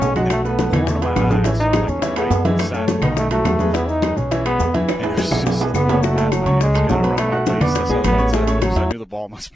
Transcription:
Already playing: upright piano A3 A4 C#5, trombone C#4
0.01 upright bass B1, high bongo, low bongo, high conga, low timbale, maracas
0.16 upright piano F#3 F#4 F#5, trombone G#3, high bongo, high conga, high timbale, maracas
0.30 trombone A3, high bongo, high conga, high timbale, claves, maracas
0.44 upright piano A3 A4 B4, trombone B3, high conga, maracas
0.59 upright piano A3 A4 B4, high bongo, high conga, high timbale, low timbale, maracas
0.72 upright bass E2, upright piano E3 E4 E5, trombone B3, high bongo, high conga, low conga, high timbale, claves, maracas
0.87 trombone A3, high bongo, high conga, low conga, maracas
1.01 upright piano G#3 G#4 B4, trombone B3, high bongo, high conga, high timbale, maracas
1.16 upright bass A1, high bongo, low bongo, high conga, high timbale, low timbale, claves, maracas
1.30 upright piano G#3 G#4 A4, high bongo, high conga, maracas
1.44 upright piano E3 E4 E5, trombone C#4, high bongo, high conga, high timbale, maracas
1.59 trombone D#4, high conga, maracas
1.73 upright piano G#3 G#4 A4, high bongo, high conga, high timbale, low timbale, claves, maracas
1.87 upright bass E2, trombone C#4, high bongo, high conga, maracas
2.02 upright piano E3 E4 E5, high bongo, high conga, high timbale, maracas
2.16 upright piano G#3 G#4 A4, trombone B3, high bongo, high conga, high timbale, claves, maracas
2.30 upright bass F#2, high bongo, low bongo, high conga, low timbale, maracas
2.45 upright piano E3 E4 E5, trombone G#3, high bongo, high conga, high timbale, maracas
2.59 trombone A3, high bongo, high conga, high timbale, claves, maracas
2.73 upright piano A3 A4 C#5, high conga, maracas
2.87 upright piano A3 A4 C#5, high bongo, high conga, high timbale, low timbale, maracas
3.01 upright bass B1, upright piano D#3 D#4 D#5, trombone B3, high bongo, high conga, low conga, high timbale, claves, maracas
3.17 trombone A3, high bongo, high conga, maracas
3.31 upright piano F#3 F#4 A4, trombone A3, high bongo, high conga, high timbale, maracas
3.45 upright bass E2, high bongo, low bongo, high conga, high timbale, low timbale, claves, maracas
3.59 upright piano G#3 G#4 B4, high bongo, high conga, maracas
3.73 upright piano E3 E4 E5, trombone B3, high bongo, high conga, high timbale, maracas
3.88 trombone D#4, high conga, maracas
4.02 upright piano G#3 G#4 B4, high bongo, high conga, high timbale, low timbale, claves, maracas
4.17 upright bass B1, trombone C#4, high bongo, high conga, maracas
4.31 upright piano E3 E4 E5, high bongo, high conga, high timbale, maracas
4.45 upright piano G#3 G#4 B4, trombone B3, high bongo, high conga, high timbale, claves, maracas
4.59 upright bass E2, high bongo, low bongo, high conga, low timbale, maracas
4.74 upright piano E3 E4 E5, trombone E3, high bongo, high conga, high timbale, maracas
4.88 high bongo, high conga, high timbale, claves, maracas
5.03 upright piano G#3 G#4 B4, high conga, high timbale, maracas
5.17 upright piano G#3 G#4 B4, high bongo, high conga, maracas
5.31 upright bass B1, upright piano E3 E4 E5, high bongo, high conga, low timbale, claves, maracas
5.46 high bongo, high conga, low timbale, maracas
5.60 upright piano G#3 G#4 B4, high bongo, low timbale, maracas
5.74 upright bass F#1, trombone B3, high bongo, low bongo, low timbale, claves, maracas
5.88 upright piano A3 A4 C#5, high bongo, low conga, low timbale, maracas
6.03 upright piano F#3 F#4 F#5, trombone A3, high bongo, high conga, maracas
6.17 upright piano A3 A4 A5, high bongo, high conga, high timbale, maracas
6.32 trombone F#3, high bongo, high conga, high timbale, claves, maracas
6.46 upright bass C#2, upright piano C#4 C#5 C#6, high bongo, high conga, high timbale, maracas
6.60 trombone G#3, high bongo, high conga, maracas
6.75 upright piano A3 A4 A5, high bongo, high conga, high timbale, claves
6.89 upright bass B1, trombone F#3, high bongo, low bongo, high conga, low timbale, maracas
7.03 upright piano B3 B4 B5, high timbale, maracas
7.18 trombone A3, high bongo, high conga, high timbale, claves, maracas
7.32 upright piano F#4 F#5 F#6, high bongo, high conga
7.46 trombone A3, high bongo, high conga, high timbale, maracas
7.61 upright bass E2, trombone B3, upright piano D4 D5 D6, high bongo, low conga, high timbale, claves, maracas
7.75 high bongo, high conga, high timbale, maracas
7.89 upright bass B1, upright piano G#3 G#4 G#5, high bongo, high conga
8.04 upright bass A1, trombone B3, high bongo, low bongo, high conga, high timbale, claves, maracas
8.18 upright piano C#4 C#5 C#6, high conga, maracas
8.32 upright piano G#3 G#4 G#5, trombone A3, high bongo, high conga, maracas
8.47 upright piano C#4 C#5 C#6, high bongo, high conga, high timbale, maracas
8.61 trombone F#3, high bongo, high conga, high timbale, claves, maracas
8.75 upright bass E2, upright piano E4 E5 E6, high bongo, high conga, high timbale, maracas

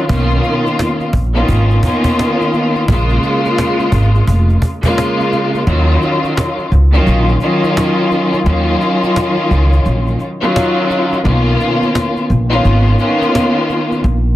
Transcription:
0.09 upright bass B1, string section D#3 A#3 B3 C#4 F4, cajon bass
0.30 cajon slap
0.44 cajon slap
0.66 cajon slap
0.79 cajon slap
1.00 cajon slap
1.13 upright bass A#1, cajon bass
1.35 string section D#3 A#3 B3 C#4 F4, cajon slap
1.49 upright bass G#1, cajon bass, cajon slap
1.70 cajon slap
1.83 string section D#3 A#3 B3 C#4 F4, cajon bass
2.04 cajon bass
2.19 cajon slap
2.41 cajon slap
2.53 cajon slap
2.75 cajon slap
2.88 upright bass A#1, string section C#3 G#3 A#3 F4, cajon bass
3.09 cajon slap
3.23 cajon slap
3.45 cajon slap
3.58 cajon slap
3.79 cajon slap
3.92 upright bass G#1, cajon bass
4.14 cajon slap
4.27 upright bass F1, cajon bass
4.49 cajon slap
4.62 cajon bass
4.83 string section C#3 G#3 A#3 F4, cajon bass
4.98 cajon slap
5.20 cajon slap
5.32 cajon slap
5.54 cajon slap
5.66 upright bass D#2, string section D#3 F#3 C#4 F4, cajon slap
6.02 cajon slap
6.24 cajon slap
6.37 cajon slap
6.58 cajon slap
6.72 upright bass C#2, cajon slap
6.93 string section D#3 F#3 C#4 F4, cajon slap
7.07 upright bass A#1, cajon slap
7.28 cajon slap
7.40 string section D#3 F#3 C#4 F4, cajon slap
7.64 cajon slap
7.77 cajon slap
8.11 cajon slap
8.33 cajon slap
8.46 upright bass D#2, string section D#3 F#3 C#4 F4, cajon slap
8.81 cajon slap
9.03 cajon slap
9.16 cajon slap
9.37 cajon slap
9.51 upright bass C#2, cajon slap
9.72 cajon slap
9.85 upright bass A#1, cajon slap
10.07 cajon slap
10.19 cajon slap
10.41 string section D#3 F#3 C#4 F4, cajon slap
10.56 cajon slap
10.90 cajon slap
11.12 cajon slap
11.24 upright bass B1, string section D#3 A#3 B3 C#4 F4, cajon slap
11.60 cajon slap
11.82 cajon slap
11.95 cajon slap
12.16 cajon slap
12.30 upright bass A#1, cajon slap
12.51 string section D#3 A#3 B3 C#4 F4, cajon slap
12.64 upright bass G#1, cajon slap
12.86 cajon slap
12.98 string section D#3 A#3 B3 C#4 F4, cajon slap
13.21 cajon slap
13.35 cajon slap
13.69 cajon slap
13.91 cajon slap
14.04 upright bass A#1, cajon slap

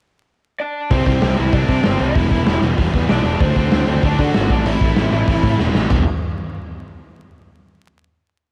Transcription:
0.60 lead electric guitar D4 D5
0.91 picked electric bass C2, distorted electric guitar C3 G3 C4 E4, lead electric guitar C4 C5, kick, open hi-hat
1.06 picked electric bass C2, distorted electric guitar C3 G3 C4 E4, lead electric guitar C4 C5, kick, open hi-hat
1.22 picked electric bass C2, distorted electric guitar C3 G3 C4 E4, snare, open hi-hat
1.37 picked electric bass C2, distorted electric guitar C3 G3 C4 E4, lead electric guitar E4 E5, open hi-hat
1.52 picked electric bass C2, distorted electric guitar C3 G3 C4 E4, lead electric guitar D4 D5, kick, open hi-hat
1.68 picked electric bass C3, distorted electric guitar C3 G3 C4 E4, kick, open hi-hat
1.84 picked electric bass G1, distorted electric guitar C3 G3 C4 E4, lead electric guitar C5, snare, open hi-hat
1.88 lead electric guitar C4
1.99 picked electric bass C2, distorted electric guitar C3 G3 C4 E4, lead electric guitar E4 E5, open hi-hat
2.15 picked electric bass E1, distorted electric guitar E2 B2 E3 G3 B3 E4, kick, open hi-hat
2.31 picked electric bass E1, distorted electric guitar E2 B2 E3 G3 B3 E4, kick, open hi-hat
2.46 picked electric bass E1, distorted electric guitar E2 B2 E3 G3 B3 E4, snare, open hi-hat
2.62 picked electric bass E1, distorted electric guitar E2 B2 E3 G3 B3 E4, open hi-hat
2.77 picked electric bass E1, distorted electric guitar E2 B2 E3 G3 B3 E4, kick, open hi-hat
2.94 picked electric bass E2, distorted electric guitar E2 B2 E3 G3 B3 E4, kick, open hi-hat
3.09 picked electric bass B1, distorted electric guitar E2 B2 E3 G3 B3 E4, lead electric guitar D4 D5, snare, open hi-hat
3.24 picked electric bass E1, distorted electric guitar E2 B2 E3 G3 B3 E4, open hi-hat
3.40 picked electric bass D2, distorted electric guitar D3 A3 D4 F#4, lead electric guitar C4 C5, kick, open hi-hat
3.56 picked electric bass D2, distorted electric guitar D3 A3 D4 F#4, lead electric guitar C4 C5, kick, open hi-hat
3.72 picked electric bass D2, distorted electric guitar D3 A3 D4 F#4, snare, open hi-hat
3.87 picked electric bass D2, distorted electric guitar D3 A3 D4 F#4, open hi-hat
4.03 picked electric bass D2, distorted electric guitar D3 A3 D4 F#4, lead electric guitar D4 D5, kick, open hi-hat
4.19 picked electric bass D3, distorted electric guitar D3 A3 D4 F#4, lead electric guitar F#4 F#5, kick, open hi-hat
4.34 picked electric bass G#1, distorted electric guitar D3 A3 D4 F#4, snare, open hi-hat
4.50 picked electric bass A1, distorted electric guitar A2 E3 A3 C4 E4, lead electric guitar D4 D5, kick, open hi-hat
4.66 picked electric bass A1, distorted electric guitar A2 E3 A3 C4 E4, lead electric guitar E4 E5, open hi-hat
4.81 picked electric bass A1, distorted electric guitar A2 E3 A3 C4 E4, kick, open hi-hat
4.96 picked electric bass A1, distorted electric guitar A2 E3 A3 C4 E4, snare, open hi-hat
5.12 picked electric bass A1, distorted electric guitar A2 E3 A3 C4 E4, open hi-hat
5.28 picked electric bass A1, distorted electric guitar A2 E3 A3 C4 E4, kick, open hi-hat
5.43 picked electric bass A2, distorted electric guitar A2 E3 A3 C4 E4, kick, open hi-hat
5.58 picked electric bass E1, distorted electric guitar A2 E3 A3 C4 E4, snare
5.74 picked electric bass A1, distorted electric guitar A2 E3 A3 C4 E4, snare
5.89 picked electric bass E1, distorted electric guitar E2 B2 E3 G3 B3 E4, kick, floor tom, crash

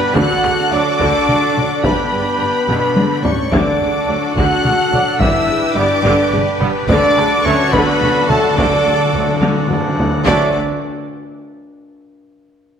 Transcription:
Already playing: french horn section B3, viola section D4, pipe organ D4 G4 D5 G5, violin section G4 B5, flute B4, trumpet B4
0.15 double bass section D2, cello section D2, timpani D3, viola section D3 D4, french horn section F#4, violin section F#4 A4 F#6, pipe organ A4 F#5, flute F#5, trumpet F#5, taiko
0.43 cello section D2, double bass section D2, viola section C#3, taiko rim
0.71 cello section D2, double bass section D2, viola section D3, trombone section F#3 D4, french horn section D4, flute D5, trumpet D5, violin section D6
1.00 double bass section D2, cello section D2, viola section D3, taiko
1.28 cello section D2, double bass section D2, viola section C#3, taiko mid
1.53 cello section D2, viola section D3, trombone section F#3 D4
1.57 double bass section D2, taiko mid
1.83 double bass section G1, cello section G2, viola section D3, french horn section B3, pipe organ D4 G4 D5 G5, violin section G4 B4 B5, flute B4, trumpet B4, taiko
2.12 double bass section G1, cello section G2, viola section C#3
2.37 double bass section G1, cello section G2, viola section D3, trombone section G3 D4
2.68 double bass section G1, cello section B2, viola section D3, taiko low-mid
2.96 double bass section G1, viola section C#3, cello section D3, taiko high
3.23 double bass section G1, cello section A2, viola section D3, trombone section G3 D4, french horn section C#4, flute C#5, trumpet C#5, violin section C#6, taiko low
3.50 double bass section D2, cello section D2, timpani D3, viola section D3 D4, french horn section D4, violin section F#4 A4 D6, pipe organ A4 F#5, flute D5, trumpet D5, taiko
3.79 double bass section D2, cello section D2, viola section C#3
4.06 double bass section D2, cello section D2, viola section D3, trombone section F#3 D4
4.35 double bass section D2, cello section D2, viola section D3, french horn section F#4, flute F#5, trumpet F#5, violin section F#6, taiko
4.64 double bass section D2, cello section D2, viola section C#3, taiko mid
4.91 cello section D2, double bass section D2, viola section D3, trombone section F#3 D4, taiko mid
5.19 double bass section G1, cello section G2, viola section D3, french horn section E4, violin section G4 B4 E6, pipe organ B4 G5, trumpet E5, flute E5, taiko
5.46 double bass section G1, cello section G2, viola section C#3
5.74 double bass section G1, cello section G2, viola section D3, trombone section G3 B3, french horn section D4, trumpet D5, flute D5, violin section D6
6.03 double bass section G1, cello section G2, viola section D3, taiko
6.32 double bass section G1, cello section G2, viola section C#3, taiko mid
6.60 double bass section G1, cello section G2, viola section D3, trombone section G3 B3, taiko mid
6.87 double bass section D2, cello section D2, viola section D3 D4, pipe organ D4 A4 D5 F#5, french horn section D4, violin section F#4 D6, flute D5, trumpet D5, taiko
7.03 timpani D3
7.10 timpani D3
7.16 cello section D2, double bass section D2, viola section C#3, timpani D3, taiko rim
7.33 timpani D3
7.40 cello section D2, timpani D3, violin section C#6
7.44 double bass section D2, viola section D3, timpani D3, trombone section F#3 A3, french horn section C#4, flute C#5, trumpet C#5
7.64 timpani D3
7.71 cello section D2, double bass section D2, timpani D3, viola section D3, french horn section B3, violin section A4 B5, trumpet B4, flute B4, taiko
7.79 timpani D3
7.86 timpani D3
7.93 timpani D3
7.99 double bass section D2, cello section D2, viola section C#3, timpani D3, taiko mid
8.08 timpani D3
8.16 timpani D3
8.23 timpani D3, trombone section F#3
8.28 double bass section D2, cello section D2, viola section D3, timpani D3, trombone section A3, french horn section A3, trumpet A4, flute A4, violin section A5, taiko mid
8.37 timpani D3
8.45 timpani D3
8.53 timpani D3, violin section D6
8.57 double bass section D2, cello section D2, viola section D3, french horn section D4, trumpet D5, flute D5, taiko
8.68 timpani D3
8.75 timpani D3
8.82 double bass section D2, cello section D2, timpani D3
8.87 viola section C#3
8.91 timpani D3
8.98 timpani D3
9.05 timpani D3
9.13 double bass section D2, cello section D2, timpani D3, viola section D3, trombone section F#3 A3
9.20 timpani D3
9.27 timpani D3
9.35 timpani D3
9.41 cello section D2, double bass section D2, viola section D3, timpani D3, taiko high
9.50 timpani D3
9.58 timpani D3
9.66 double bass section D2, viola section C#3, timpani D3
9.71 cello section D2, timpani D3, taiko low-mid
9.80 timpani D3
9.88 timpani D3
9.96 cello section D2, double bass section D2, timpani D3, viola section D3, trombone section F#3 A3, taiko low
10.03 timpani D3
10.11 timpani D3
10.18 timpani D3
10.24 double bass section D2, cello section D2, timpani D3, viola section D3 D4, trombone section F#3 A3, french horn section D4, pipe organ D4 A4 D5 F#5, violin section F#4 A4 D6, trumpet D5, flute D5, taiko

